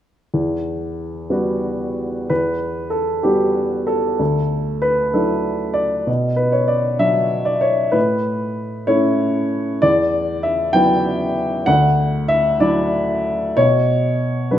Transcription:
0.34 E2
1.30 G3 B3 F#4
2.30 E2 B4
2.90 A4
3.23 G3 B3 F#4 G4
3.87 A4
4.20 D2
4.82 B4
5.14 F#3 D4 E4 A4
5.74 D5
6.07 B2
6.36 B4
6.52 C#5
6.68 D5
6.99 F#3 D4 E5
7.45 D5
7.61 C#5
7.92 A2 B4
8.87 A3 C#4 E4 C#5
9.82 E2 D5
10.43 E5
10.73 F#3 B3 E4 G5
11.66 D2 F#5
12.28 E5
12.60 F#3 D4 E4 D5
13.57 B2 C#5
14.51 F#3 D4 F#4 B4

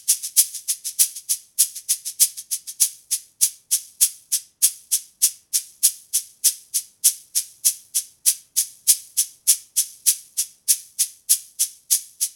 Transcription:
0.09 shaker
0.23 shaker
0.38 shaker
0.54 shaker
0.69 shaker
0.85 shaker
1.00 shaker
1.16 shaker
1.30 shaker
1.60 shaker
1.76 shaker
1.90 shaker
2.06 shaker
2.21 shaker
2.37 shaker
2.52 shaker
2.68 shaker
2.81 shaker
3.12 shaker
3.42 shaker
3.72 shaker
4.02 shaker
4.33 shaker
4.63 shaker
4.93 shaker
5.23 shaker
5.54 shaker
5.84 shaker
6.14 shaker
6.45 shaker
6.75 shaker
7.05 shaker
7.36 shaker
7.65 shaker
7.96 shaker
8.27 shaker
8.57 shaker
8.88 shaker
9.18 shaker
9.48 shaker
9.77 shaker
10.07 shaker
10.38 shaker
10.69 shaker
11.00 shaker
11.30 shaker
11.60 shaker
11.91 shaker
12.21 shaker

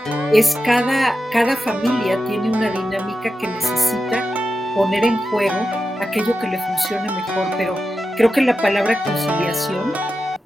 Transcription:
Already playing: B4
0.05 D3
0.11 D4 D5
0.55 A3 A4
0.77 B3 B4
1.45 B3
1.67 D4 D5
1.85 B2 B3
1.90 B4
2.12 F#4
2.53 A3 A4
2.75 F#3 F#4
2.95 F#3 F#4
3.42 A3 A4
3.63 B2 B3 B4
4.08 F#5
4.13 F#4
4.32 A4 A5
5.03 A4
5.26 B5
5.46 F#3 F#4 F#5
5.50 F#5
5.72 D4 D5
5.96 E5
6.16 F#4 F#5
6.26 A5
6.34 F#5
6.41 A5
6.51 F#5
6.59 A5
6.67 F#5
6.73 A5
6.81 F#4 F#5
7.06 A4 A5
7.27 F#3 F#4 F#5
7.52 D4 D5
7.75 D4 D5
7.97 E5
8.04 F#5
8.13 E5
8.20 F#5
8.29 E5
8.35 F#5
8.42 E5
8.52 F#5
8.57 E4 E5
8.84 F#4 F#5
9.05 D3 D4 D5
9.16 E5
9.23 D5
9.28 A3 A4 E5
9.38 D5
9.46 E5
9.54 D5
9.69 B4 D5
9.73 B4
9.94 F#4 F#5
10.02 A5
10.09 F#4 F#5
10.18 A5
10.28 F#5

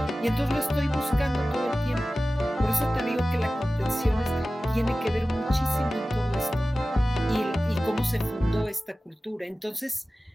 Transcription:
0.06 D3 F3 A3 B3 D4 F4 B4, davul high
0.18 davul high
0.25 A1 B3 B4, davul high
0.47 D3 F3 A3 C4 D4 F4 C5, davul high
0.61 davul high
0.68 D2 D4 D5, davul high
0.90 D3 C4 C5, davul high
0.94 F3 A3 D4 F4
1.10 D2 B3 B4, davul low
1.35 D3 F3 A3 D4 F4, davul high
1.44 davul high
1.50 D3 F3 C4 C5, davul high
1.55 A3 D4 F4
1.64 davul high
1.69 D4 D5, davul high
1.74 A1
1.93 D3 F3 A3 D4 E4 E5
1.97 F4, davul high
2.07 davul high
2.14 B1 D4 D5, davul high
2.28 davul high
2.37 D3 F3 A3 D4 F4 D5, davul high
2.50 davul high
2.56 A1 C4 C5, davul low
2.79 C3 E3 A3 C4 E4, davul high
2.95 C3 E3 A3 B3 B4
3.00 C4 E4, davul high
3.09 davul high
3.16 E2 B3 B4, davul high
3.39 C3 E3 C4 C5, davul high
3.43 A3 C4 E4
3.52 davul high
3.58 D4 D5, davul high
3.62 A1
3.81 C3 E3 C4 C5
3.85 A3 E4, davul high
4.00 B3 B4
4.04 E1, davul low
4.10 A3 A4
4.15 B3 B4
4.26 B2 E3 G#3 B3 E4, davul high
4.43 B2 E3 G#3 G#4, davul high
4.47 B3 E4
4.54 davul high
4.62 B1 A3 A4, davul high
4.85 B2 E3 G#3 B3 C4 C5, davul high
4.89 E4
4.97 davul high
5.04 E1 B3 B4, davul high
5.27 B2 G#3 B3 B4, davul high
5.31 E3 B3 E4
5.47 D2 C4 C5, davul low
5.72 D3 F3 A3 D4 F4
5.88 D3 F3 A3 B3 D4 F4 B4, davul high
6.01 davul high
6.07 A1 B3 B4, davul high
6.31 D3 F3 A3 C4 D4 C5, davul high
6.35 F4
6.44 davul high
6.50 B1 D4 D5, davul high
6.74 D3 F3 A3 C4 D4 F4 C5, davul high
6.92 B3 B4, davul low
6.97 A1
7.16 C3 E3 A3 C4 E4, davul high
7.27 davul high
7.34 C3 E3 A3 C4 C5, davul high
7.38 C4 E4
7.46 davul high
7.52 E2 D4 D5, davul high
7.66 davul high
7.76 C3 E3 C4 C5, davul high
7.80 A3 C4 E4
7.96 A1 B3 B4, davul high
8.20 C3 E3 A3 C4 E4 A4, davul high
8.39 A1 E3 A3 C4 E4 A4, davul low

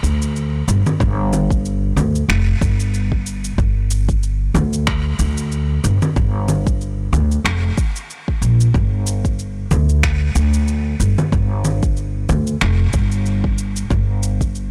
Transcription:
0.03 D2, cabasa
0.22 cabasa
0.36 cabasa
0.68 G1, cabasa
0.87 low conga, cabasa
1.00 G1, kick, cabasa
1.33 low conga, cabasa
1.51 kick, cabasa
1.65 cabasa
1.96 D2, low conga, cabasa
2.15 cabasa
2.29 F1, finger snap, cabasa
2.61 G1, kick, cabasa
2.80 cabasa
2.94 cabasa
3.12 kick
3.26 cabasa
3.44 cabasa
3.58 G1, kick, cabasa
3.91 cabasa
4.09 kick, cabasa
4.23 cabasa
4.54 D2, low conga, cabasa
4.73 cabasa
4.87 finger snap, kick, cabasa
5.19 D2, cabasa
5.38 cabasa
5.52 cabasa
5.84 G1, cabasa
6.02 low conga, cabasa
6.16 G1, kick, cabasa
6.48 low conga, cabasa
6.67 kick, cabasa
6.81 cabasa
7.13 D2, low conga, cabasa
7.31 cabasa
7.44 F1, finger snap, cabasa
7.78 kick, cabasa
7.96 cabasa
8.10 cabasa
8.28 kick
8.42 A#1, cabasa
8.60 cabasa
8.74 G1, kick, cabasa
9.07 cabasa
9.25 kick, cabasa
9.39 cabasa
9.71 D2, low conga, cabasa
9.89 cabasa
10.03 finger snap, kick, cabasa
10.35 D2, cabasa
10.54 cabasa
10.68 cabasa
11.00 G1, cabasa
11.18 low conga, cabasa
11.32 G1, kick, cabasa
11.65 low conga, cabasa
11.83 kick, cabasa
11.97 cabasa
12.29 D2, low conga, cabasa
12.47 cabasa
12.61 F1, finger snap, cabasa
12.93 G1, kick, cabasa
13.12 cabasa
13.26 cabasa
13.44 kick
13.58 cabasa
13.76 cabasa
13.90 G1, kick, cabasa
14.23 cabasa
14.41 kick, cabasa
14.55 cabasa

